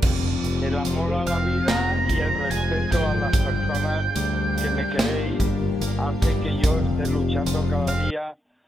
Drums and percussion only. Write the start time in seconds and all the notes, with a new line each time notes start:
0.02 kick, crash
0.44 closed hi-hat
0.85 closed hi-hat
1.27 closed hi-hat
1.68 snare, closed hi-hat
2.09 kick, closed hi-hat
2.51 closed hi-hat
2.92 kick, snare, closed hi-hat
3.33 kick, closed hi-hat
3.75 closed hi-hat
4.16 closed hi-hat
4.58 closed hi-hat
4.99 snare, closed hi-hat
5.40 kick, closed hi-hat
5.81 closed hi-hat
6.22 kick, snare, closed hi-hat
6.64 kick, closed hi-hat
7.05 closed hi-hat
7.46 closed hi-hat
7.87 closed hi-hat